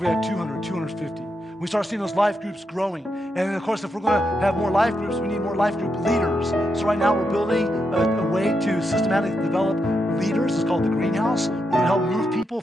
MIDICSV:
0, 0, Header, 1, 2, 480
1, 0, Start_track
1, 0, Key_signature, 3, "major"
1, 0, Tempo, 998336
1, 28, Time_signature, 4, 2, 24, 8
1, 1951, Key_signature, 4, "major"
1, 2908, Tempo, 964630
1, 3868, Tempo, 938967
1, 6143, End_track
2, 0, Start_track
2, 0, Title_t, "Grand piano"
2, 0, Program_c, 0, 0
2, 0, Control_c, 0, 64, 127
2, 25, Note_on_c, 0, 81, 76
2, 29, Note_on_c, 0, 45, 52
2, 34, Control_c, 0, 64, 0
2, 35, Note_on_c, 0, 76, 55
2, 118, Control_c, 0, 64, 127
2, 265, Note_on_c, 0, 52, 44
2, 980, Note_on_c, 0, 64, 44
2, 1201, Note_off_c, 0, 52, 0
2, 1467, Note_on_c, 0, 61, 40
2, 1689, Note_off_c, 0, 81, 0
2, 1694, Note_off_c, 0, 76, 0
2, 1933, Note_off_c, 0, 45, 0
2, 1933, Note_off_c, 0, 64, 0
2, 1938, Note_off_c, 0, 61, 0
2, 1956, Note_on_c, 0, 40, 52
2, 1957, Control_c, 0, 64, 0
2, 1957, Note_on_c, 0, 80, 78
2, 1960, Note_on_c, 0, 71, 63
2, 2035, Control_c, 0, 64, 127
2, 2076, Note_on_c, 0, 47, 42
2, 2193, Note_on_c, 0, 52, 41
2, 2318, Note_on_c, 0, 56, 48
2, 2443, Note_on_c, 0, 59, 49
2, 2553, Note_off_c, 0, 56, 0
2, 2560, Note_on_c, 0, 56, 46
2, 2674, Note_off_c, 0, 52, 0
2, 2682, Note_on_c, 0, 52, 44
2, 2789, Note_off_c, 0, 47, 0
2, 2796, Note_on_c, 0, 47, 47
2, 2893, Note_off_c, 0, 71, 0
2, 2908, Note_off_c, 0, 40, 0
2, 2909, Note_on_c, 0, 76, 82
2, 2914, Note_on_c, 0, 68, 59
2, 2916, Note_on_c, 0, 40, 60
2, 2941, Note_off_c, 0, 80, 0
2, 3029, Note_off_c, 0, 47, 0
2, 3037, Note_on_c, 0, 47, 45
2, 3133, Note_off_c, 0, 76, 0
2, 3148, Note_on_c, 0, 75, 70
2, 3151, Note_off_c, 0, 52, 0
2, 3158, Note_on_c, 0, 52, 43
2, 3273, Note_off_c, 0, 56, 0
2, 3280, Note_on_c, 0, 56, 42
2, 3376, Note_off_c, 0, 59, 0
2, 3387, Note_on_c, 0, 73, 76
2, 3397, Note_off_c, 0, 75, 0
2, 3397, Note_on_c, 0, 59, 50
2, 3506, Note_off_c, 0, 56, 0
2, 3513, Note_on_c, 0, 56, 54
2, 3628, Note_off_c, 0, 52, 0
2, 3628, Note_on_c, 0, 71, 72
2, 3636, Note_off_c, 0, 73, 0
2, 3636, Note_on_c, 0, 52, 44
2, 3742, Note_off_c, 0, 47, 0
2, 3749, Note_on_c, 0, 47, 44
2, 3851, Note_off_c, 0, 68, 0
2, 3852, Note_off_c, 0, 40, 0
2, 3857, Note_off_c, 0, 59, 0
2, 3858, Note_off_c, 0, 56, 0
2, 3860, Note_on_c, 0, 73, 85
2, 3863, Note_off_c, 0, 52, 0
2, 3864, Note_off_c, 0, 47, 0
2, 3868, Note_on_c, 0, 45, 62
2, 3870, Note_on_c, 0, 64, 56
2, 3874, Note_off_c, 0, 71, 0
2, 3876, Control_c, 0, 64, 0
2, 3952, Control_c, 0, 64, 127
2, 3990, Note_on_c, 0, 52, 52
2, 4109, Note_on_c, 0, 76, 77
2, 4111, Note_on_c, 0, 61, 52
2, 4112, Note_off_c, 0, 73, 0
2, 4219, Note_off_c, 0, 52, 0
2, 4226, Note_on_c, 0, 52, 55
2, 4337, Note_off_c, 0, 45, 0
2, 4345, Note_off_c, 0, 76, 0
2, 4345, Note_on_c, 0, 45, 55
2, 4352, Note_on_c, 0, 76, 83
2, 4453, Note_off_c, 0, 52, 0
2, 4461, Note_on_c, 0, 52, 57
2, 4575, Note_off_c, 0, 61, 0
2, 4583, Note_on_c, 0, 61, 50
2, 4696, Note_off_c, 0, 52, 0
2, 4703, Note_on_c, 0, 52, 53
2, 4810, Note_off_c, 0, 64, 0
2, 4811, Note_off_c, 0, 45, 0
2, 4811, Note_off_c, 0, 76, 0
2, 4818, Note_on_c, 0, 45, 66
2, 4938, Note_off_c, 0, 52, 0
2, 4945, Note_on_c, 0, 52, 55
2, 5056, Note_off_c, 0, 61, 0
2, 5063, Note_on_c, 0, 61, 55
2, 5182, Note_off_c, 0, 52, 0
2, 5190, Note_on_c, 0, 52, 47
2, 5294, Note_off_c, 0, 45, 0
2, 5302, Note_on_c, 0, 45, 58
2, 5415, Note_off_c, 0, 52, 0
2, 5423, Note_on_c, 0, 52, 59
2, 5533, Note_off_c, 0, 61, 0
2, 5540, Note_on_c, 0, 61, 58
2, 5661, Note_off_c, 0, 52, 0
2, 5669, Note_on_c, 0, 52, 50
2, 5773, Note_off_c, 0, 45, 0
2, 5779, Note_off_c, 0, 61, 0
2, 5785, Note_on_c, 0, 81, 99
2, 5786, Note_on_c, 0, 47, 70
2, 5787, Note_off_c, 0, 52, 0
2, 5797, Note_on_c, 0, 75, 77
2, 5802, Control_c, 0, 64, 0
2, 5882, Control_c, 0, 64, 127
2, 5900, Note_on_c, 0, 54, 52
2, 6021, Note_on_c, 0, 63, 56
2, 6143, Note_off_c, 0, 47, 0
2, 6143, Note_off_c, 0, 54, 0
2, 6143, Note_off_c, 0, 63, 0
2, 6143, Note_off_c, 0, 75, 0
2, 6143, Note_off_c, 0, 81, 0
2, 6143, End_track
0, 0, End_of_file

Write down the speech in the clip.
we had 200, 250? We start seeing those life groups growing. And of course, if we're going to have more life groups, we need more life group leaders. So right now, we're building a, a, way to systematically develop leaders. It's called the greenhouse. We're going to help move people